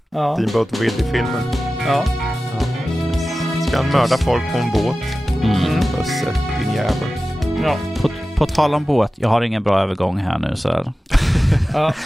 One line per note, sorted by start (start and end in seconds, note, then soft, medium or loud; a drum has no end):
0.47 snare medium
0.73 snare medium
0.87 snare loud
0.98 1.18 B1 medium
0.98 2.82 D#3 medium
0.98 2.83 B3 medium
0.98 2.83 C#4 medium
0.98 2.83 F#4 medium
0.98 2.84 A#4 medium
0.98 2.83 F#5 medium
0.98 muted clean electric guitar stroke soft
0.98 kick loud
0.98 closed hi-hat medium
1.14 1.25 F#3 medium
1.14 1.25 C#4 medium
1.14 1.26 D#4 medium
1.14 1.26 A#4 medium
1.25 1.36 B2 loud
1.25 1.38 F#3 medium
1.25 1.39 C#4 medium
1.25 1.39 D#4 medium
1.25 1.39 A#4 medium
1.25 open hi-hat medium
1.40 1.50 B2 medium
1.40 muted clean electric guitar stroke soft
1.40 closed hi-hat soft
1.53 1.72 B1 medium
1.53 muted clean electric guitar stroke soft
1.53 kick medium
1.53 snare loud
1.53 closed hi-hat medium
1.67 muted clean electric guitar stroke soft
1.79 1.99 B2 medium
1.79 1.95 F#3 medium
1.79 1.93 C#4 medium
1.79 1.92 D#4 medium
1.79 1.92 A#4 medium
1.79 open hi-hat medium
1.93 muted clean electric guitar stroke soft
1.93 closed hi-hat soft
2.06 2.16 B1 loud
2.06 muted clean electric guitar stroke soft
2.06 kick loud
2.06 closed hi-hat medium
2.20 2.29 B1 medium
2.20 2.32 F#3 medium
2.20 2.32 C#4 medium
2.20 2.32 D#4 medium
2.20 2.32 A#4 medium
2.33 2.52 B2 medium
2.33 muted clean electric guitar stroke soft
2.33 open hi-hat medium
2.47 muted clean electric guitar stroke soft
2.47 closed hi-hat soft
2.60 2.79 B2 loud
2.60 muted clean electric guitar stroke soft
2.60 kick medium
2.60 snare loud
2.60 closed hi-hat medium
2.74 2.86 F#3 medium
2.74 2.85 C#4 medium
2.74 2.86 D#4 medium
2.74 2.86 A#4 medium
2.85 3.24 E2 medium
2.85 4.96 E3 medium
2.85 4.97 B3 medium
2.85 4.97 C#4 medium
2.85 4.18 E4 loud
2.85 4.98 G#4 medium
2.85 4.18 E5 loud
2.85 muted clean electric guitar stroke soft
2.85 open hi-hat medium
3.00 muted clean electric guitar stroke soft
3.00 closed hi-hat soft
3.13 muted clean electric guitar stroke soft
3.13 kick medium
3.13 closed hi-hat medium
3.27 3.39 G#3 medium
3.27 3.40 C#4 medium
3.27 3.40 E4 medium
3.27 3.40 G#4 medium
3.40 3.50 E3 loud
3.40 3.53 G#3 medium
3.40 3.53 C#4 medium
3.40 3.53 E4 medium
3.40 3.53 G#4 medium
3.40 open hi-hat medium
3.54 3.63 E3 medium
3.54 muted clean electric guitar stroke soft
3.54 closed hi-hat soft
3.67 3.87 E2 loud
3.67 muted clean electric guitar stroke soft
3.67 kick loud
3.67 snare loud
3.67 closed hi-hat medium
3.82 3.93 G#3 medium
3.82 3.93 C#4 medium
3.82 3.93 E4 medium
3.82 3.93 G#4 medium
3.93 4.13 E3 medium
3.93 muted clean electric guitar stroke soft
3.93 open hi-hat medium
4.09 muted clean electric guitar stroke soft
4.09 closed hi-hat soft
4.21 4.31 E2 medium
4.21 5.26 G#4 medium
4.21 5.26 G#5 medium
4.21 muted clean electric guitar stroke soft
4.21 kick loud
4.21 closed hi-hat medium
4.35 4.44 E2 medium
4.35 4.46 G#3 medium
4.35 4.46 C#4 medium
4.35 4.47 E4 medium
4.35 4.47 G#4 medium
4.47 4.67 E3 medium
4.47 4.60 G#3 medium
4.47 4.60 C#4 medium
4.47 4.60 E4 medium
4.47 4.60 G#4 medium
4.47 open hi-hat medium
4.62 muted clean electric guitar stroke soft
4.62 closed hi-hat soft
4.74 4.94 E3 loud
4.74 muted clean electric guitar stroke soft
4.74 kick medium
4.74 snare loud
4.74 closed hi-hat medium
4.89 muted clean electric guitar stroke soft
5.01 5.20 C2 medium
5.01 5.17 G#3 medium
5.01 5.15 C#4 medium
5.01 5.15 E4 medium
5.01 5.14 G#4 medium
5.01 open hi-hat medium
5.15 muted clean electric guitar stroke soft
5.15 closed hi-hat medium
5.27 5.47 C#2 loud
5.27 7.37 E3 medium
5.27 7.38 B3 medium
5.27 7.38 C#4 medium
5.27 7.38 F#4 medium
5.27 5.36 G4 medium
5.27 7.38 F#5 medium
5.27 muted clean electric guitar stroke soft
5.27 kick loud
5.27 closed hi-hat medium
5.36 7.42 G#4 medium
5.42 5.53 E3 medium
5.42 5.54 B3 medium
5.42 5.54 C#4 medium
5.42 5.54 G#4 medium
5.54 5.65 C#3 medium
5.54 5.67 E3 medium
5.54 5.67 B3 medium
5.54 5.67 C#4 medium
5.54 5.67 G#4 medium
5.54 open hi-hat medium
5.68 5.78 C#3 medium
5.68 muted clean electric guitar stroke soft
5.68 closed hi-hat soft
5.81 6.01 C#2 medium
5.81 muted clean electric guitar stroke soft
5.81 kick medium
5.81 snare loud
5.81 closed hi-hat medium
5.95 muted clean electric guitar stroke soft
6.08 6.27 C#3 medium
6.08 6.24 E3 medium
6.08 6.21 B3 medium
6.08 6.21 C#4 medium
6.08 6.20 G#4 medium
6.08 open hi-hat medium
6.22 muted clean electric guitar stroke soft
6.22 closed hi-hat soft
6.35 6.45 C#2 loud
6.35 muted clean electric guitar stroke soft
6.35 kick loud
6.35 closed hi-hat medium
6.48 6.58 C#2 medium
6.48 6.60 E3 medium
6.48 6.60 B3 medium
6.48 6.61 C#4 medium
6.48 6.61 G#4 medium
6.61 6.81 C#3 medium
6.61 muted clean electric guitar stroke soft
6.61 open hi-hat medium
6.75 muted clean electric guitar stroke soft
6.75 closed hi-hat soft
6.88 7.08 C#3 loud
6.88 muted clean electric guitar stroke soft
6.88 kick loud
6.88 snare loud
6.88 closed hi-hat medium
7.01 7.13 E3 medium
7.01 7.14 B3 medium
7.01 7.14 C#4 medium
7.01 7.14 G#4 medium
7.14 7.34 F1 medium
7.14 muted clean electric guitar stroke soft
7.14 open hi-hat medium
7.29 muted clean electric guitar stroke soft
7.29 closed hi-hat soft
7.41 7.61 F#1 medium
7.41 9.51 F#3 medium
7.41 9.51 A#3 medium
7.41 8.73 E4 medium
7.41 9.52 E4 medium
7.41 9.52 G#4 medium
7.41 8.73 E5 medium
7.41 muted clean electric guitar stroke soft
7.41 kick loud
7.41 closed hi-hat medium
7.56 7.67 E3 medium
7.56 7.68 A#3 medium
7.56 7.68 C#4 medium
7.56 7.68 G#4 loud
7.68 7.78 F#2 medium
7.68 7.81 E3 medium
7.68 7.81 A#3 medium
7.68 7.81 C#4 medium
7.68 7.81 G#4 medium
7.68 open hi-hat medium
7.82 7.91 F#2 medium
7.82 muted clean electric guitar stroke medium
7.82 closed hi-hat soft
7.95 8.15 F#1 medium
7.95 muted clean electric guitar stroke soft
7.95 kick loud
7.95 snare loud
7.95 closed hi-hat medium
8.10 8.22 E3 medium
8.10 8.22 A#3 medium
8.10 8.22 C#4 medium
8.10 8.23 G#4 medium
8.22 8.41 F#2 medium
8.22 muted clean electric guitar stroke medium
8.22 open hi-hat medium
8.36 muted clean electric guitar stroke soft
8.36 closed hi-hat soft
8.49 8.68 F#2 loud
8.49 muted clean electric guitar stroke soft
8.49 kick loud
8.49 closed hi-hat medium
8.63 8.74 E3 medium
8.63 8.74 A#3 medium
8.63 8.75 C#4 medium
8.63 8.75 G#4 medium
8.75 8.94 F#2 medium
8.75 8.88 E3 medium
8.75 8.88 A#3 medium
8.75 8.88 C#4 medium
8.75 9.53 F#4 medium
8.75 8.88 G#4 medium
8.75 9.53 F#5 medium
8.75 open hi-hat medium
8.90 muted clean electric guitar stroke soft
8.90 closed hi-hat soft
9.02 9.21 F#2 loud
9.02 muted clean electric guitar stroke soft
9.02 kick loud
9.02 snare loud
9.02 closed hi-hat medium
9.16 muted clean electric guitar stroke soft
9.28 9.48 F1 medium
9.28 9.44 E3 medium
9.28 9.42 A#3 medium
9.28 9.42 C#4 medium
9.28 9.41 G#4 medium
9.28 open hi-hat medium
9.43 muted clean electric guitar stroke soft
9.43 closed hi-hat soft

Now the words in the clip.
Ja, Steamboat Willie-filmen. ja. Ja, ska han mörda folk på en båt? Mm. Mm. Musse, din jävel. Ja. På, på tal om båt, jag har ingen bra övergång här nu så här. ja.